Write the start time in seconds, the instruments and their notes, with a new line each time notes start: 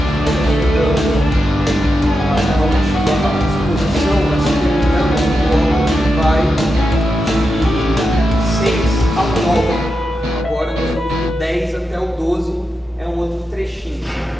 Already playing: overdriven electric guitar D3 F#3 A3 D4
0.09 picked electric bass D2
0.26 picked electric bass D2, overdriven electric guitar D4, snare, crash
0.43 picked electric bass D3, overdriven electric guitar D3 F#3 A3 D4, kick
0.62 picked electric bass D2, kick, crash
0.80 picked electric bass D2
0.96 picked electric bass D2, overdriven electric guitar D3 F#3 A3 D4, snare, crash
1.15 picked electric bass D2, overdriven electric guitar D4, kick
1.31 picked electric bass G1, overdriven electric guitar G2 D3 G3 B3 D4, kick, crash
1.49 picked electric bass G1
1.67 picked electric bass G1, snare, crash
1.84 picked electric bass G2, overdriven electric guitar G2 D3 G3 B3 D4, kick
2.02 picked electric bass G1, overdriven electric guitar C#4, kick, crash
2.20 picked electric bass G1
2.31 overdriven electric guitar B3
2.36 picked electric bass G1, overdriven electric guitar G2 D3 G3 B3 D4, snare, crash
2.54 picked electric bass G1, overdriven electric guitar B3, kick
2.71 picked electric bass G1, overdriven electric guitar G2 D3 G3 B3 D4, kick, crash
2.75 overdriven electric guitar D4
2.88 picked electric bass G1
2.95 overdriven electric guitar F#4
3.07 picked electric bass G1, snare, crash
3.11 overdriven electric guitar G4
3.23 picked electric bass G2, overdriven electric guitar G2 D3 G3 B3 D4, kick
3.41 picked electric bass G1, kick, crash
3.59 picked electric bass G1
3.75 picked electric bass G1, overdriven electric guitar G2 D3 G3 B3, snare
3.79 overdriven electric guitar D4
3.93 picked electric bass D2, overdriven electric guitar D3 F#3 A3 D4, snare
4.12 picked electric bass D2, kick, crash
4.29 picked electric bass D2
4.45 picked electric bass D2, overdriven electric guitar D3 F#3 A3 C#4 D4, snare, crash
4.64 picked electric bass D3, overdriven electric guitar C#4, kick
4.82 picked electric bass D2, kick, crash
4.98 picked electric bass D2, overdriven electric guitar D3 F#3 A3 D4
5.11 overdriven electric guitar B3
5.17 picked electric bass D2, snare, crash
5.33 picked electric bass D2, overdriven electric guitar D3 F#3 A3 D4, kick
5.39 overdriven electric guitar B3
5.52 picked electric bass D2, overdriven electric guitar D4, kick, crash
5.68 picked electric bass D2, overdriven electric guitar F#4
5.86 picked electric bass D2, overdriven electric guitar D3 F#3 A3 D4, snare, crash
5.90 overdriven electric guitar D4
6.05 picked electric bass D3, kick
6.22 picked electric bass D2, kick, crash
6.39 picked electric bass D2, overdriven electric guitar D3 F#3 A3 D4
6.58 picked electric bass G#1, snare, crash
6.73 picked electric bass A1, overdriven electric guitar A2 E3 A3 C#4 E4, kick
6.78 overdriven electric guitar C#4
6.91 picked electric bass A1, overdriven electric guitar E4, kick, crash
7.10 picked electric bass A1
7.25 picked electric bass A1, overdriven electric guitar A2 E3 A3 C#4 E4, snare, crash
7.44 picked electric bass A2, kick
7.62 picked electric bass A1, kick, crash
7.66 overdriven electric guitar G4
7.78 picked electric bass A1, overdriven electric guitar A2 E3 A3 C#4 E4
7.97 picked electric bass A1, overdriven electric guitar F#4, snare, crash
8.13 picked electric bass A1, overdriven electric guitar A2 E3 A3 C#4 E4, kick
8.18 overdriven electric guitar E4
8.31 picked electric bass A1, kick, crash
8.48 picked electric bass A1
8.65 picked electric bass A1, overdriven electric guitar A2 E3 A3 C#4 E4, snare, crash
8.84 picked electric bass A2, kick
9.00 picked electric bass A1, kick, crash
9.17 picked electric bass A1, overdriven electric guitar A2 E3 A3 C#4 E4
9.36 picked electric bass A1, snare, crash
9.53 picked electric bass F#1, overdriven electric guitar A4, snare
9.70 overdriven electric guitar E2 B2 E3 G#3 B3 E4 B4
9.89 overdriven electric guitar B4
10.24 overdriven electric guitar E2 B2 E3 G#3 B3 E4
10.45 overdriven electric guitar E5
10.62 overdriven electric guitar C#5
10.76 overdriven electric guitar E2 B2 E3 G#3 B3 E4
10.97 overdriven electric guitar B4
11.10 overdriven electric guitar E2 B2 E3 G#3 B3 E4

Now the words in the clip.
Nós já estudamos ah, na última exposição, nós terminamos o bloco que vai de 6 ao 9. Então, agora nós vamos do 10 até o 12 é um outro trechinho.